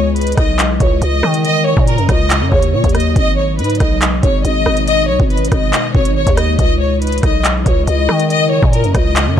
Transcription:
0.00 0.35 C#2 loud
0.00 3.13 C#3 medium
0.00 1.43 E3 medium
0.00 1.41 G#3 medium
0.00 1.43 E4 medium
0.00 0.14 C#5 medium
0.16 0.35 B4 medium
0.16 closed hi-hat medium
0.21 closed hi-hat medium
0.27 closed hi-hat medium
0.32 closed hi-hat medium
0.37 0.79 B1 loud
0.37 0.57 D#5 medium
0.37 kick loud
0.37 cross-stick loud
0.37 closed hi-hat medium
0.59 clap loud
0.59 closed hi-hat medium
0.80 1.01 C#2 loud
0.80 0.99 C#5 medium
0.80 kick loud
0.80 closed hi-hat medium
1.02 1.22 C#2 loud
1.02 1.42 D#5 medium
1.02 closed hi-hat medium
1.23 1.75 D#3 loud
1.23 cross-stick medium
1.34 closed hi-hat medium
1.45 3.14 F#3 medium
1.45 3.14 A#3 medium
1.45 6.55 D#4 medium
1.45 1.64 D#5 loud
1.45 closed hi-hat medium
1.66 1.85 C#5 medium
1.77 2.00 A#2 loud
1.77 kick loud
1.87 2.07 A#4 medium
1.87 closed hi-hat medium
1.98 2.08 F#2 loud
1.98 closed hi-hat soft
2.09 2.43 C#2 loud
2.09 2.49 D#5 medium
2.09 kick loud
2.09 cross-stick medium
2.09 closed hi-hat medium
2.30 clap loud
2.30 closed hi-hat medium
2.41 2.51 F#2 loud
2.52 2.75 D#2 loud
2.52 2.71 C#5 medium
2.52 kick loud
2.62 closed hi-hat medium
2.73 2.83 A#2 loud
2.73 2.92 C#5 medium
2.84 3.15 D#2 loud
2.84 kick medium
2.84 closed hi-hat soft
2.89 closed hi-hat medium
2.95 3.14 D#5 medium
2.95 cross-stick medium
2.95 closed hi-hat medium
3.00 closed hi-hat medium
3.16 3.60 G#1 loud
3.16 6.55 B2 medium
3.16 6.55 D#3 medium
3.16 8.26 G#3 medium
3.16 3.35 D#5 loud
3.16 kick loud
3.16 closed hi-hat medium
3.38 3.57 C#5 medium
3.58 3.79 G#2 loud
3.58 3.78 B4 medium
3.58 closed hi-hat medium
3.64 closed hi-hat medium
3.70 closed hi-hat medium
3.75 closed hi-hat medium
3.80 4.21 B1 loud
3.80 3.99 D#5 medium
3.80 kick loud
3.80 cross-stick medium
3.80 closed hi-hat medium
4.02 clap loud
4.02 closed hi-hat medium
4.23 4.44 G#1 loud
4.23 4.42 C#5 medium
4.23 kick loud
4.23 closed hi-hat medium
4.45 4.65 G#1 loud
4.45 4.85 D#5 medium
4.45 closed hi-hat medium
4.66 5.10 G#1 loud
4.66 cross-stick medium
4.77 closed hi-hat medium
4.87 5.06 D#5 loud
4.87 closed hi-hat medium
5.09 5.19 B1 loud
5.09 5.28 C#5 medium
5.20 5.50 G#1 loud
5.20 kick loud
5.30 5.49 B4 medium
5.30 closed hi-hat soft
5.37 closed hi-hat medium
5.45 closed hi-hat medium
5.52 5.72 G#1 loud
5.52 5.92 D#5 medium
5.52 kick loud
5.52 cross-stick medium
5.52 closed hi-hat medium
5.73 clap loud
5.73 closed hi-hat medium
5.94 6.25 G#1 loud
5.94 6.13 C#5 medium
5.94 kick medium
6.05 closed hi-hat medium
6.16 6.35 C#5 medium
6.27 6.58 D#2 loud
6.27 kick medium
6.27 closed hi-hat medium
6.37 6.57 D#5 medium
6.37 cross-stick loud
6.37 closed hi-hat loud
6.58 7.21 C#2 loud
6.58 8.29 C#3 medium
6.58 8.29 E3 medium
6.58 8.29 E4 medium
6.58 6.78 D#5 loud
6.58 kick loud
6.58 closed hi-hat medium
6.80 6.99 C#5 medium
7.02 7.21 B4 medium
7.02 closed hi-hat medium
7.07 closed hi-hat medium
7.12 closed hi-hat medium
7.18 closed hi-hat medium
7.23 7.64 B1 loud
7.23 7.42 D#5 medium
7.23 kick loud
7.23 cross-stick medium
7.23 closed hi-hat medium
7.45 clap loud
7.45 closed hi-hat medium
7.66 7.87 C#2 loud
7.66 7.85 C#5 medium
7.66 kick loud
7.66 closed hi-hat medium
7.87 8.08 C#2 loud
7.87 8.28 D#5 medium
7.87 closed hi-hat medium
8.09 8.60 D#3 loud
8.09 cross-stick medium
8.20 closed hi-hat medium
8.30 9.40 C#3 medium
8.30 9.40 F#3 medium
8.30 9.40 A#3 medium
8.30 9.40 D#4 medium
8.30 8.49 D#5 loud
8.30 closed hi-hat medium
8.52 8.71 C#5 medium
8.63 8.85 A#2 loud
8.63 kick loud
8.73 8.92 A#4 medium
8.73 closed hi-hat medium
8.84 8.94 F#2 loud
8.84 closed hi-hat soft
8.95 9.28 C#2 loud
8.95 9.35 D#5 medium
8.95 kick loud
8.95 cross-stick medium
8.95 closed hi-hat medium
9.16 clap loud
9.16 closed hi-hat medium
9.27 9.37 F#2 loud

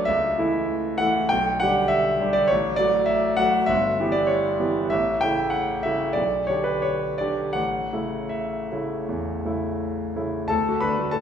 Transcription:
0.05 0.38 C#2 medium
0.05 0.99 E5 medium
0.38 0.96 E3 soft
0.38 0.96 A3 soft
0.38 0.96 E4 soft
0.98 1.28 E3 soft
0.98 1.28 A3 soft
0.98 1.29 F#5 medium
1.02 1.28 E4 soft
1.29 1.61 B1 medium
1.29 1.60 G5 medium
1.60 2.17 D3 soft
1.60 2.17 G3 soft
1.60 2.17 G4 soft
1.60 1.90 F#5 medium
1.88 2.34 E5 medium
2.20 2.47 D3 soft
2.20 2.47 G3 soft
2.20 2.47 G4 soft
2.33 2.49 D5 medium
2.48 2.79 A1 medium
2.48 2.78 C#5 medium
2.76 3.34 F#3 soft
2.76 3.34 A3 soft
2.76 3.35 F#4 soft
2.76 3.07 D5 medium
3.06 3.37 E5 medium
3.37 3.66 F#3 soft
3.37 3.66 A3 soft
3.37 3.66 F#4 soft
3.37 3.68 F#5 medium
3.66 3.98 G1 medium
3.66 4.13 E5 medium
4.00 4.56 E3 soft
4.00 4.57 B3 soft
4.00 4.57 G4 soft
4.12 4.28 D5 medium
4.27 4.59 C#5 medium
4.60 4.88 E3 soft
4.60 4.88 B3 soft
4.60 4.88 G4 soft
4.90 5.22 A1 medium
4.90 5.22 E5 medium
5.21 5.82 C#3 soft
5.21 5.82 A3 soft
5.21 5.83 E4 soft
5.21 5.53 G5 medium
5.50 5.84 F#5 medium
5.83 6.14 C#3 soft
5.83 6.14 A3 soft
5.83 6.15 E4 soft
5.83 6.16 E5 medium
6.13 6.48 B1 soft
6.13 6.48 D5 medium
6.47 7.16 D3 soft
6.47 7.16 D4 soft
6.47 7.16 G4 soft
6.47 6.66 C#5 medium
6.64 6.83 B4 medium
6.82 7.19 C#5 medium
7.18 7.54 D3 soft
7.18 7.54 D4 soft
7.18 7.54 G4 soft
7.18 7.56 D5 medium
7.53 7.93 A1 soft
7.53 8.32 F#5 medium
7.93 8.67 C#3 soft
7.93 8.67 A3 soft
7.93 8.67 E4 soft
8.29 10.15 E5 medium
8.72 9.06 C#3 soft
8.72 9.06 A3 soft
8.72 9.06 E4 soft
9.09 9.44 E2 soft
9.45 10.13 C#3 soft
9.45 10.13 A3 soft
9.45 10.13 E4 soft
10.16 10.47 C#3 soft
10.16 10.47 A3 soft
10.16 10.47 E4 soft
10.48 10.66 D2 soft
10.48 10.79 A4 medium
10.48 10.81 A5 medium
10.69 10.82 A3 soft
10.69 10.82 F#4 soft
10.80 11.07 D3 soft
10.80 11.10 B4 medium
10.80 11.12 B5 medium
10.99 11.12 A3 soft
10.99 11.12 F#4 soft
11.11 11.21 A2 soft
11.11 11.21 A4 soft
11.11 11.21 A5 medium

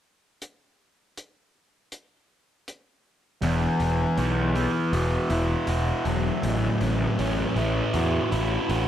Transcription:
0.42 closed hi-hat medium
1.17 closed hi-hat soft
1.92 closed hi-hat soft
2.68 closed hi-hat soft
3.42 3.66 E1 medium
3.42 5.31 E2 medium
3.42 8.88 E2 medium
3.42 8.88 E4 medium
3.42 open hi-hat medium
3.80 4.04 E1 medium
3.80 open hi-hat soft
4.18 4.65 B1 medium
4.18 6.06 B3 medium
4.18 open hi-hat medium
4.55 5.31 E4 medium
4.55 open hi-hat soft
4.93 5.17 E1 medium
4.93 5.68 F#4 medium
4.93 open hi-hat medium
5.30 5.54 E1 medium
5.30 7.57 E4 medium
5.30 open hi-hat soft
5.67 5.92 E1 medium
5.67 7.60 F#4 medium
5.67 open hi-hat medium
6.05 6.29 E1 medium
6.05 7.60 F#3 medium
6.05 open hi-hat soft
6.43 6.67 A1 medium
6.43 8.32 A2 medium
6.43 open hi-hat medium
6.81 7.05 A1 medium
6.81 open hi-hat soft
7.19 7.43 A1 medium
7.19 8.88 C#4 medium
7.19 open hi-hat medium
7.56 7.80 A1 medium
7.56 8.31 E4 medium
7.56 open hi-hat soft
7.94 8.18 E2 medium
7.94 8.70 F#4 medium
7.94 open hi-hat medium
8.31 8.56 A1 medium
8.31 8.88 E4 medium
8.31 open hi-hat soft
8.69 8.88 A1 medium
8.69 8.88 F#4 medium
8.69 open hi-hat medium

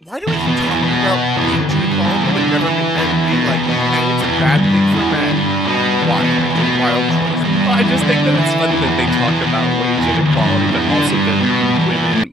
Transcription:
0.27 0.45 E2 medium
0.27 0.45 E3 loud
0.46 0.64 B2 medium
0.46 0.64 B3 loud
0.62 0.80 E2 medium
0.62 0.81 E3 medium
0.81 1.35 B2 medium
0.81 1.35 B3 medium
1.37 1.53 E2 medium
1.37 1.54 E3 loud
1.54 muted distorted electric guitar stroke medium
1.70 2.05 G2 medium
1.70 2.07 G3 loud
2.06 2.24 E2 medium
2.06 2.25 E3 medium
2.24 2.60 D3 medium
2.24 2.61 D4 medium
2.60 2.96 E3 medium
2.60 2.96 E4 loud
2.95 3.11 E2 medium
2.95 3.13 E3 loud
3.13 3.31 E2 medium
3.13 3.32 E3 medium
3.32 3.50 B2 medium
3.32 3.50 B3 medium
3.48 3.67 E2 medium
3.48 3.67 E3 medium
3.66 4.21 B2 medium
3.66 4.22 B3 medium
4.21 4.39 E2 medium
4.21 4.40 E3 loud
4.40 muted distorted electric guitar stroke medium
4.57 4.93 G2 medium
4.57 4.94 G3 loud
4.93 5.11 E2 medium
4.93 5.12 E3 loud
5.11 5.29 D3 medium
5.11 5.30 D4 medium
5.31 5.66 G2 loud
5.31 5.67 G3 loud
5.65 6.01 B2 medium
5.65 6.02 B3 loud
6.02 6.20 E2 medium
6.02 6.20 E3 loud
6.19 6.37 B2 medium
6.19 6.37 B3 medium
6.38 6.56 E2 medium
6.38 6.56 E3 loud
6.55 7.09 B2 medium
6.55 7.10 B3 medium
7.09 7.26 E2 medium
7.09 7.28 E3 loud
7.28 muted distorted electric guitar stroke medium
7.44 7.81 G2 medium
7.44 7.81 G3 loud
7.82 8.00 E2 medium
7.82 8.00 E3 loud
8.00 8.35 D3 medium
8.00 8.36 D4 medium
8.35 8.70 E3 medium
8.35 8.72 E4 medium
8.70 8.87 E2 medium
8.70 8.88 E3 medium
8.89 9.07 E2 loud
8.89 9.07 E3 loud
9.07 9.25 B2 medium
9.07 9.26 B3 loud
9.26 9.44 E2 medium
9.26 9.44 E3 loud
9.43 9.97 B2 medium
9.43 9.98 B3 medium
9.98 10.14 E2 loud
9.98 10.15 E3 loud
10.15 muted distorted electric guitar stroke medium
10.36 10.69 G2 medium
10.36 10.71 G3 loud
10.70 10.87 E2 medium
10.70 10.88 E3 medium
10.88 11.05 D3 medium
10.88 11.06 D4 medium
11.07 11.42 G2 loud
11.07 11.42 G3 loud
11.40 11.76 B2 medium
11.40 11.76 B3 medium
11.77 12.12 E2 medium
11.77 12.13 E3 loud
12.12 12.24 A2 loud
12.12 12.24 A3 loud

